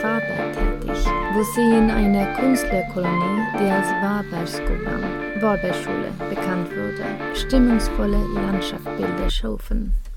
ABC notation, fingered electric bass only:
X:1
M:4/4
L:1/8
Q:1/4=180
K:Dm
V:1 name="Fingered electric bass" clef=bass
D,,4 D,,2 D,, z | D,,4 D,,2 D,, z | D,,4 D,,2 D,, z | D,,4 D,,2 D,, z |
D,,4 D,,2 D,, z | D,,4 D,,2 D,, z | D,,4 D,,2 D,, z |]